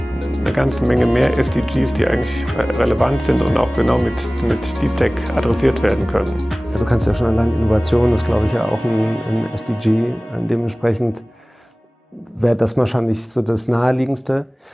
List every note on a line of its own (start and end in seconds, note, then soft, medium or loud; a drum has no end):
0.00 2.96 C#2 medium
0.00 2.99 C#3 medium
0.00 2.98 G#3 medium
0.00 2.98 B3 medium
0.00 0.41 F4 medium
0.00 0.72 G#4 loud
0.09 0.17 G#4 medium
0.21 0.27 B4 loud
0.21 shaker medium
0.27 7.02 F4 medium
0.34 0.43 C#4 medium
0.34 shaker soft
0.46 0.69 D#4 medium
0.46 kick loud
0.46 clap medium
0.46 shaker soft
0.60 0.71 F4 loud
0.72 0.94 C#4 medium
0.72 0.77 G#4 medium
0.72 shaker medium
0.85 shaker soft
0.97 1.09 C#4 medium
0.97 1.41 D#4 medium
0.97 1.49 F4 loud
0.97 kick loud
0.97 shaker soft
1.10 1.18 F4 medium
1.22 shaker medium
1.35 1.43 G#4 medium
1.35 shaker soft
1.47 1.70 C#4 medium
1.47 1.91 D#4 loud
1.47 1.56 B4 medium
1.47 kick loud
1.47 shaker soft
1.73 1.78 C#4 medium
1.73 1.95 D#4 medium
1.73 shaker medium
1.85 1.97 F4 medium
1.85 shaker soft
1.91 1.99 D#4 medium
1.98 2.49 C#4 loud
1.98 2.43 F4 medium
1.98 kick loud
1.98 shaker soft
2.11 2.19 G#4 medium
2.23 2.28 B4 loud
2.23 shaker medium
2.36 2.44 C#4 medium
2.36 shaker soft
2.48 2.70 D#4 medium
2.48 2.86 G#4 loud
2.48 kick loud
2.48 clap medium
2.48 shaker soft
2.61 2.73 F4 loud
2.73 2.96 C#4 medium
2.73 2.79 G#4 medium
2.73 shaker medium
2.86 shaker soft
2.98 6.99 C#2 loud
2.98 7.02 F#3 medium
2.98 3.10 C#4 medium
2.98 3.76 D#4 loud
2.98 3.43 D#4 loud
2.98 kick loud
2.98 shaker soft
3.11 3.20 F4 medium
3.24 shaker medium
3.29 7.02 A#4 medium
3.36 3.45 F#4 medium
3.36 shaker soft
3.49 3.71 C#4 medium
3.49 3.58 G#4 medium
3.49 kick loud
3.49 shaker soft
3.74 4.26 C#4 loud
3.74 3.79 C#4 medium
3.74 3.96 D#4 medium
3.74 shaker medium
3.87 3.99 F4 medium
3.87 shaker soft
3.99 4.44 F4 medium
3.99 kick medium
3.99 shaker soft
4.12 4.21 F#4 medium
4.24 4.77 B3 loud
4.24 4.30 G#4 loud
4.24 shaker medium
4.37 4.46 C#4 medium
4.37 shaker soft
4.50 4.72 D#4 medium
4.50 kick loud
4.50 clap medium
4.50 shaker soft
4.62 4.74 F4 loud
4.75 6.52 A#3 loud
4.75 4.97 C#4 medium
4.75 4.80 F#4 medium
4.75 shaker medium
4.88 shaker soft
5.00 5.12 C#4 medium
5.00 5.45 D#4 medium
5.00 kick loud
5.00 shaker soft
5.13 5.22 F4 medium
5.26 shaker medium
5.38 5.47 F#4 medium
5.38 shaker soft
5.50 5.73 C#4 medium
5.50 5.59 G#4 medium
5.50 kick loud
5.50 shaker soft
5.76 5.81 C#4 medium
5.76 5.98 D#4 medium
5.76 shaker medium
5.88 6.00 F4 medium
5.88 shaker soft
6.01 6.46 F4 medium
6.01 kick loud
6.01 shaker soft
6.13 6.22 F#4 medium
6.26 6.35 G#4 medium
6.26 shaker medium
6.39 6.44 C#4 medium
6.39 shaker soft
6.51 6.74 D#4 medium
6.51 kick loud
6.51 clap medium
6.51 shaker soft
6.64 6.73 G#4 medium
6.76 6.99 C#4 medium
6.76 6.82 F#4 loud
6.76 shaker medium
6.89 6.98 F#4 medium
6.89 shaker soft
7.02 8.49 D#2 medium
7.02 10.88 D#3 medium
7.02 7.25 C#4 medium
7.02 10.88 D#4 loud
7.02 10.88 D#4 medium
7.02 kick loud
7.06 10.96 A#3 medium
7.06 10.92 F#4 medium
7.06 10.96 A#4 medium
7.14 11.03 C#4 medium
7.14 11.00 D#5 medium
7.25 11.11 F#4 medium